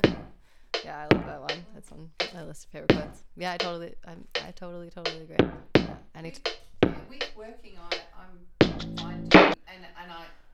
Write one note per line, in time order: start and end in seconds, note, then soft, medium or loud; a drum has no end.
0.04 kick loud
0.04 closed hi-hat medium
0.74 closed hi-hat medium
1.11 kick medium
1.49 closed hi-hat medium
2.20 closed hi-hat medium
2.90 kick loud
2.90 closed hi-hat medium
3.60 closed hi-hat medium
4.35 closed hi-hat medium
5.05 closed hi-hat medium
5.39 kick medium
5.75 kick loud
5.75 closed hi-hat medium
6.46 closed hi-hat medium
6.83 kick medium
7.21 closed hi-hat medium
7.92 closed hi-hat medium
8.61 9.29 A1 medium
8.61 kick loud
8.61 closed hi-hat medium
8.61 shaker medium
8.79 shaker soft
8.97 shaker soft
9.31 snare loud
9.31 closed hi-hat medium
9.31 shaker medium